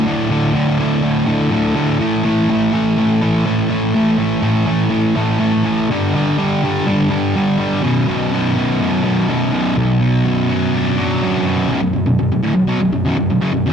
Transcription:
distorted electric guitar
0.06 D2 A2 D3
0.30 D2 A2 D3
0.54 D2 A2 D3
0.79 D2 A2 D3
1.03 D2 A2 D3
1.27 D2 A2 D3
1.51 D2 A2 D3
1.75 D2 A2 D3
2.00 A2 E3 A3
2.24 A2 E3 A3
2.49 A2 E3 A3
2.73 A2 E3 A3
2.98 A2 E3 A3
3.22 A2 E3 A3
3.46 A2 E3 A3
3.70 A2 E3 A3
3.94 A2 E3 A3
4.18 A2 E3 A3
4.42 A2 E3 A3
4.66 A2 E3 A3
4.90 A2 E3 A3
5.15 A2 E3 A3
5.39 A2 E3 A3
5.64 A2 E3 A3
5.90 G2 D3 G3
6.14 G2 D3 G3
6.37 G2 D3 G3
6.63 G2 D3 G3
6.87 G2 D3 G3
7.11 G2 D3 G3
7.35 G2 D3 G3
7.59 G2 D3 G3
7.83 B1 F#2 B2
8.08 B1 F#2 B2
8.32 B1 F#2 B2
8.56 B1 F#2 B2
8.80 B1 F#2 B2
9.03 B1 F#2 B2
9.29 B1 F#2 B2
9.52 B1 F#2 B2
9.78 B1
10.01 B2
10.25 F#2
10.49 F#3
10.74 D4
10.97 F#3
11.22 F#2
11.46 B2
11.69 B1 F#2
11.82 B1 F#2
11.94 B1 F#2
12.06 B1 F#2
12.19 B1 F#2
12.32 B1 F#2
12.43 D2 A2
12.55 B1 F#2
12.67 B2 F#3
12.81 B1 F#2
12.93 B1 F#2
13.05 B1 F#2
13.18 B1 F#2
13.30 B1 F#2
13.41 F#2 C#3
13.53 B1 F#2
13.66 B1 F#2

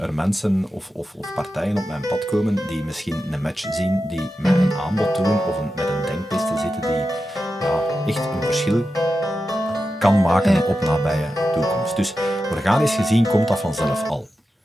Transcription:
harpsichord
1.23 G4
1.77 A4
2.04 B4
2.57 C5
3.12 D5
3.64 E5
4.18 D5
4.45 D3 B4
4.71 A4
4.97 E3 G4
5.25 F#3 A4
5.78 G3 B4
6.04 C5
6.31 A3 D5
6.57 F#5
6.83 B3 E5
7.09 D5
7.36 G3 C5
7.61 E3 G4
7.90 D3
8.16 C3 A4
8.42 D3 B4
8.95 E3 C5
9.23 G3
9.48 A3 D5
9.75 D4
10.02 C4 E5
10.29 B3
10.55 B3 D5
10.82 D3 B4
11.10 A4
11.36 E3 G4
11.62 F#3 A4
12.17 G3 B4
12.44 C5
12.71 A3 D5
12.98 F#5
13.25 B3 E5
13.52 D5
13.78 A3 C5
14.05 A4

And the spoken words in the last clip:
er mensen of, of, of, partijen op mijn pad komen die misschien een match zien, die mij mhm. een aanbod doen of een, met een denkpiste zitten die ja, echt een verschil kan maken op nabije toekomst. Dus organisch gezien komt dat vanzelf al.